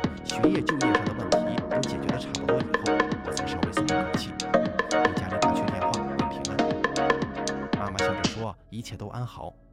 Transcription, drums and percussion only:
0.04 kick loud
0.30 closed hi-hat medium
0.55 kick loud
0.69 cross-stick medium
0.81 closed hi-hat medium
0.95 cross-stick medium
1.06 kick loud
1.32 closed hi-hat medium
1.58 kick loud
1.83 closed hi-hat medium
2.09 kick loud
2.35 closed hi-hat medium
2.60 kick loud
2.74 cross-stick medium
2.86 closed hi-hat medium
3.00 cross-stick medium
3.12 kick loud
3.37 closed hi-hat medium
3.63 kick loud
3.89 closed hi-hat medium
4.14 kick loud
4.40 closed hi-hat medium
4.65 kick loud
4.79 cross-stick medium
4.91 closed hi-hat medium
5.05 cross-stick medium
5.17 kick loud
5.42 closed hi-hat medium
5.68 kick loud
5.94 closed hi-hat medium
6.19 kick loud
6.45 closed hi-hat medium
6.71 kick loud
6.84 cross-stick medium
6.96 closed hi-hat medium
7.10 cross-stick medium
7.22 kick loud
7.47 closed hi-hat medium
7.73 kick loud
7.99 closed hi-hat medium
8.24 kick loud
8.24 shekere soft

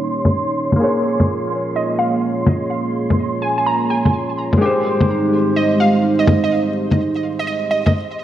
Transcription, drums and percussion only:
0.25 low bongo soft
0.72 low bongo soft
1.20 low bongo soft
2.47 low bongo medium
3.10 low bongo soft
4.05 low bongo soft
4.53 low bongo soft
5.00 low bongo soft
6.28 low bongo medium
6.91 low bongo soft
7.86 low bongo soft

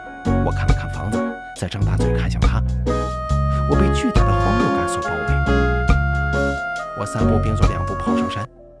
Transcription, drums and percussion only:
0.25 closed hi-hat medium
0.51 closed hi-hat soft
0.68 kick loud
0.68 cross-stick loud
0.68 closed hi-hat loud
0.93 closed hi-hat medium
1.14 closed hi-hat medium
1.56 closed hi-hat loud
1.82 closed hi-hat medium
2.00 closed hi-hat medium
2.42 kick loud
2.42 cross-stick loud
2.42 closed hi-hat medium
2.69 closed hi-hat soft
2.87 open hi-hat medium
3.11 closed hi-hat soft
3.29 closed hi-hat medium
3.72 closed hi-hat medium
3.98 closed hi-hat soft
4.15 kick loud
4.15 cross-stick loud
4.15 closed hi-hat loud
4.40 closed hi-hat medium
4.60 cross-stick medium
4.60 closed hi-hat medium
5.02 closed hi-hat loud
5.28 closed hi-hat medium
5.46 closed hi-hat medium
5.88 kick loud
5.88 cross-stick loud
5.88 closed hi-hat medium
6.15 closed hi-hat soft
6.33 open hi-hat medium
6.58 closed hi-hat soft
6.76 closed hi-hat loud
7.18 closed hi-hat medium
7.45 closed hi-hat soft
7.62 kick loud
7.62 cross-stick loud
7.62 closed hi-hat loud
7.87 closed hi-hat medium
8.07 open hi-hat medium

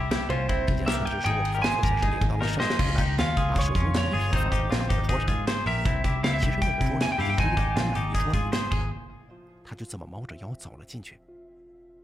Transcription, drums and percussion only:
0.11 snare loud
0.11 ride medium
0.30 ride medium
0.49 kick medium
0.49 ride medium
0.68 kick medium
0.68 ride medium
0.87 snare loud
0.87 ride medium
1.07 ride medium
1.26 ride medium
1.45 ride medium
1.64 snare loud
1.64 ride medium
1.83 kick loud
1.83 ride medium
2.02 kick medium
2.02 ride medium
2.21 kick medium
2.21 ride medium
2.42 snare medium
2.60 snare medium
2.70 snare loud
2.79 kick loud
2.79 crash loud
2.98 kick medium
2.98 closed hi-hat medium
3.19 snare loud
3.19 closed hi-hat medium
3.37 kick medium
3.37 closed hi-hat medium
3.56 kick medium
3.56 closed hi-hat medium
3.75 kick medium
3.75 closed hi-hat medium
3.94 snare loud
3.94 closed hi-hat medium
4.14 open hi-hat medium
4.33 kick loud
4.33 closed hi-hat loud
4.52 kick medium
4.52 closed hi-hat medium
4.72 snare loud
4.72 closed hi-hat medium
4.90 kick medium
4.90 closed hi-hat medium
5.09 kick medium
5.09 closed hi-hat medium
5.28 kick medium
5.28 closed hi-hat medium
5.47 snare loud
5.47 closed hi-hat medium
5.66 open hi-hat medium
5.85 kick loud
5.85 closed hi-hat loud
6.04 kick medium
6.04 closed hi-hat medium
6.24 snare loud
6.24 closed hi-hat medium
6.42 kick medium
6.42 closed hi-hat medium
6.62 kick medium
6.62 closed hi-hat medium
6.81 kick medium
6.81 closed hi-hat medium
7.01 snare loud
7.01 closed hi-hat medium
7.20 open hi-hat medium
7.38 kick loud
7.38 closed hi-hat medium
7.57 kick medium
7.57 closed hi-hat medium
7.77 snare loud
7.77 closed hi-hat medium
7.95 closed hi-hat medium
8.15 kick medium
8.15 closed hi-hat medium
8.33 kick medium
8.33 closed hi-hat medium
8.53 snare loud
8.53 closed hi-hat medium
8.72 kick medium
8.72 crash medium

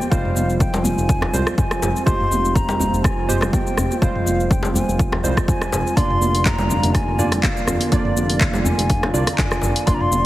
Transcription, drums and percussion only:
0.01 shaker soft
0.11 kick loud
0.11 high conga medium
0.11 shaker medium
0.25 mid tom medium
0.35 high conga medium
0.35 shaker loud
0.50 shaker soft
0.60 kick loud
0.60 shaker medium
0.73 djembe slap loud
0.73 low conga loud
0.73 shaker soft
0.84 high conga loud
0.84 djembe tone medium
0.84 low conga loud
0.84 djembe bass medium
0.84 shaker medium
0.98 shaker soft
1.09 kick loud
1.09 shaker medium
1.21 cross-stick medium
1.21 djembe slap loud
1.21 djembe bass loud
1.34 djembe tone medium
1.34 shaker medium
1.47 cross-stick loud
1.47 high conga medium
1.47 djembe tone medium
1.47 shaker soft
1.58 kick loud
1.58 mid tom medium
1.58 djembe tone medium
1.58 shaker medium
1.71 cross-stick loud
1.71 djembe slap medium
1.71 shaker soft
1.82 mid tom medium
1.82 djembe slap loud
1.82 shaker medium
1.96 shaker soft
2.06 kick loud
2.06 high conga medium
2.06 shaker medium
2.20 mid tom medium
2.31 high conga medium
2.31 shaker loud
2.45 shaker soft
2.55 kick loud
2.55 shaker medium
2.68 djembe slap loud
2.68 low conga loud
2.68 shaker soft
2.79 high conga loud
2.79 djembe tone medium
2.79 low conga loud
2.79 djembe bass medium
2.79 shaker loud
2.94 shaker soft
3.04 kick loud
3.04 cross-stick medium
3.04 djembe tone medium
3.04 shaker medium
3.28 mid tom medium
3.28 high conga medium
3.28 shaker loud
3.41 cross-stick loud
3.41 djembe slap medium
3.41 djembe tone medium
3.41 low conga loud
3.41 shaker soft
3.53 kick loud
3.53 high conga loud
3.53 shaker medium
3.67 shaker soft
3.78 cross-stick medium
3.78 djembe bass medium
3.78 shaker medium
3.91 high conga medium
3.91 shaker soft
4.02 kick loud
4.02 high conga medium
4.02 shaker medium
4.15 mid tom medium
4.26 high conga medium
4.26 shaker loud
4.40 shaker soft
4.51 kick loud
4.51 shaker medium
4.63 djembe slap loud
4.63 low conga loud
4.63 shaker soft
4.74 djembe tone medium
4.74 high conga loud
4.74 djembe bass medium
4.74 low conga loud
4.74 shaker medium
4.89 shaker soft
4.99 kick loud
4.99 shaker medium
5.12 cross-stick medium
5.12 djembe slap loud
5.12 djembe bass medium
5.23 djembe tone medium
5.23 shaker medium
5.37 kick medium
5.37 cross-stick medium
5.37 high conga medium
5.37 djembe tone medium
5.37 shaker soft
5.48 kick loud
5.48 mid tom medium
5.48 djembe tone medium
5.48 shaker medium
5.61 cross-stick medium
5.61 djembe slap medium
5.61 shaker soft
5.72 mid tom medium
5.72 djembe slap loud
5.72 shaker medium
5.87 shaker soft
5.97 kick loud
5.97 closed hi-hat soft
5.97 high conga medium
5.97 shaker medium
6.10 mid tom medium
6.21 high conga medium
6.21 shaker medium
6.35 closed hi-hat medium
6.35 shaker soft
6.45 kick loud
6.45 clap loud
6.45 closed hi-hat soft
6.45 shaker medium
6.58 djembe slap medium
6.58 low conga loud
6.58 shaker soft
6.69 djembe tone medium
6.69 high conga medium
6.69 djembe bass medium
6.69 low conga medium
6.69 shaker medium
6.83 closed hi-hat medium
6.83 shaker soft
6.94 kick loud
6.94 cross-stick medium
6.94 closed hi-hat soft
6.94 djembe tone medium
6.94 shaker medium
7.19 mid tom medium
7.19 high conga medium
7.19 shaker medium
7.32 cross-stick medium
7.32 closed hi-hat medium
7.32 djembe slap medium
7.32 djembe tone medium
7.32 low conga loud
7.32 shaker soft
7.43 kick loud
7.43 clap loud
7.43 closed hi-hat soft
7.43 high conga loud
7.43 shaker medium
7.57 shaker soft
7.67 cross-stick medium
7.67 djembe bass medium
7.67 shaker loud
7.80 closed hi-hat medium
7.80 high conga medium
7.80 shaker soft
7.91 kick loud
7.91 closed hi-hat soft
7.91 high conga medium
7.91 shaker soft
8.05 mid tom medium
8.16 high conga medium
8.16 shaker medium
8.30 closed hi-hat medium
8.30 shaker soft
8.41 kick loud
8.41 clap loud
8.41 closed hi-hat soft
8.41 shaker medium
8.54 djembe slap medium
8.54 low conga loud
8.54 shaker soft
8.65 djembe tone medium
8.65 high conga loud
8.65 djembe bass medium
8.65 low conga loud
8.65 shaker medium
8.79 closed hi-hat medium
8.79 shaker soft
8.90 kick loud
8.90 closed hi-hat soft
8.90 shaker soft
9.03 cross-stick medium
9.03 djembe slap medium
9.03 djembe bass medium
9.13 djembe tone medium
9.13 shaker medium
9.27 cross-stick medium
9.27 closed hi-hat medium
9.27 djembe tone medium
9.27 high conga medium
9.27 shaker soft
9.38 kick loud
9.38 clap loud
9.38 closed hi-hat soft
9.38 mid tom medium
9.38 djembe tone medium
9.38 shaker medium
9.51 cross-stick medium
9.51 djembe slap medium
9.51 shaker soft
9.62 mid tom medium
9.62 djembe slap medium
9.62 shaker medium
9.76 closed hi-hat medium
9.76 shaker soft
9.87 kick loud
9.87 closed hi-hat soft
9.87 high conga medium
9.87 shaker soft
10.01 mid tom medium
10.11 high conga medium
10.11 shaker medium

